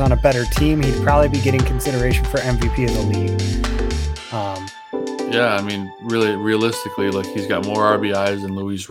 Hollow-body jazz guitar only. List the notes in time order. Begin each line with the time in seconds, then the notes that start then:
0.57 G4
0.83 G4
1.09 A4
1.48 G4
1.85 G4
2.62 A4
3.14 F4
5.19 G4
6.21 A4
6.73 B4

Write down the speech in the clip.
on a better team, he'd probably be getting consideration for MVP of the league. Um, Yeah, I mean, really, realistically, like he's got more RBIs than Luis